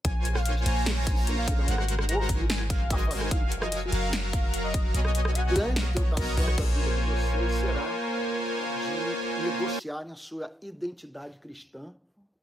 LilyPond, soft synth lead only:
\new Staff \with { instrumentName = "Soft synth lead" } { \time 4/4 \key bes \minor \tempo 4 = 147 aes''8. f''8 r16 aes''8 r16 aes''8 r8 f''8. | ges''8 r8 bes''8 r8 aes''16 r16 f''8 ees''8 r8 | f''8 r16 ees''8 r16 f''8 r16 f''8 r8 ees''8 r16 | dis''4 fis''8 r8 f''16 r16 cis''16 r16 ais'8 r8 |
bes'1~ | bes'1 | }